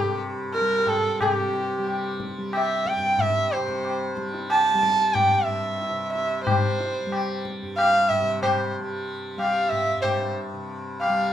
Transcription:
Already playing: G2 G3 G4
0.01 C3
0.54 A#4, tabla te
0.61 G3
0.87 A4, tabla tin, tabla ge
1.20 C3 G4, tabla na, tabla ge
1.53 tabla te
1.79 G3
1.87 tabla na
2.20 tabla ke
2.38 G3
2.53 E5, tabla na
2.86 G5, tabla ke
2.97 G2
3.18 E5, tabla tin, tabla ge
3.51 C5, tabla na
3.56 C3
3.68 tabla ke
3.84 tabla na
4.16 G3, tabla ke
4.34 tabla te
4.50 A5, tabla na
4.74 G3
4.83 tabla ke
5.14 G5, tabla na, tabla ge
5.31 G2
5.45 E5, tabla ge
5.82 tabla te
5.89 C3
6.12 E5, tabla te
6.44 G3 C5, tabla na, tabla ge
6.80 tabla te
7.06 G3
7.12 tabla na
7.45 tabla ke
7.62 G2
7.77 F5, tabla na
8.09 E5, tabla tin, tabla ge
8.20 C3
8.42 C5, tabla na, tabla ge
8.79 G3
9.37 G3 F5, tabla na
9.69 E5, tabla tin, tabla ge
9.95 G2
10.01 C5, tabla na, tabla ge
10.53 C3
11.01 F5, tabla na
11.09 G3

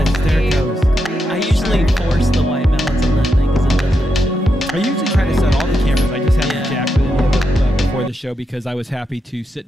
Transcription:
Already playing: F#1 E3 F#3 A3 D#4 F#4 C#5 D#5
0.06 closed hi-hat, low bongo
0.14 F#4, finger snap
0.29 kick, closed hi-hat, low bongo
0.51 F#1, closed hi-hat
0.82 E1, kick
0.97 closed hi-hat
1.05 E4, finger snap
1.20 closed hi-hat
1.42 closed hi-hat
1.50 F#1, kick
1.65 closed hi-hat
1.74 low bongo
1.88 kick, closed hi-hat, low bongo
1.97 finger snap
2.11 closed hi-hat, low bongo
2.19 B3
2.33 F#1, closed hi-hat
2.64 D#4, kick
2.79 closed hi-hat
2.87 E1, finger snap
3.01 E1, closed hi-hat
3.10 A1
3.25 closed hi-hat
3.32 F#1 D#3 G#3 B3 F#4, kick
3.56 C#4, low bongo
3.70 closed hi-hat, low bongo
3.79 finger snap
3.92 kick, closed hi-hat, low bongo
4.15 F#1, closed hi-hat
4.46 F#1, kick
4.61 closed hi-hat
4.69 finger snap
4.84 closed hi-hat
5.06 closed hi-hat
5.14 F#1 B3, kick
5.38 low bongo
5.51 kick, closed hi-hat, low bongo
5.60 finger snap
5.74 closed hi-hat, low bongo
5.97 F#1, closed hi-hat
6.28 kick
6.42 closed hi-hat
6.50 finger snap
6.65 closed hi-hat
6.87 closed hi-hat
6.96 F#1, kick
7.19 low bongo
7.33 closed hi-hat, low bongo
7.41 finger snap
7.56 kick, closed hi-hat, low bongo
7.78 F#1, closed hi-hat

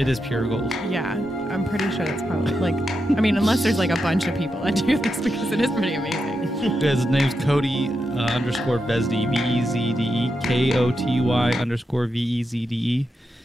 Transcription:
Already playing: C#2 C#3 D#4 C5 F5
0.17 F#2 A#3 G#4
0.31 A#3 C#4 F4 F#4
0.71 finger snap
0.84 A#3 C#4 F4 G#4
1.79 A#3 C#4 F4 F#4, finger snap
2.06 finger snap
2.33 F#2 D#3 A#3 C#4 D#4 F#4 A#4
2.60 F#2 A#3 C#4 D#4 F#4
2.88 finger snap
3.41 F#2 A#3 C#4 D#4 F#4
3.96 finger snap
4.23 finger snap
4.50 G#2 C#4 G#5
4.63 G#3 C#4 D#4 F#4
5.04 finger snap
5.17 G#3 C#4 D#4 F4
6.12 G#3 C#4 D#4 F#4, finger snap
6.66 C#2 C#3 G#3 C4 C#4 D#4 F4 C5 F5
6.93 G#3 C4 C#4 F4
7.20 finger snap
7.74 G#3 C4 C#4 F4
8.28 finger snap
8.55 finger snap
8.82 F#2 A#3 G#4
8.96 F#3 A#3 C#4 F4
9.36 finger snap
9.50 F#3 A#3 C#4 F4
10.44 F#3 A#3 C#4 F4, finger snap
10.71 finger snap
10.98 D#3 F#3 A#3 C#4 D#4 A#4
11.25 F#3 A#3 C#4 D#4
11.52 finger snap

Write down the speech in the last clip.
it is pure gold. Yeah, I'm pretty sure that's probably like. I mean, unless there's like a bunch of people that do this because it is pretty amazing. His name's Cody uh, underscore Vesdy V E Z D E K O T Y underscore V E Z D E.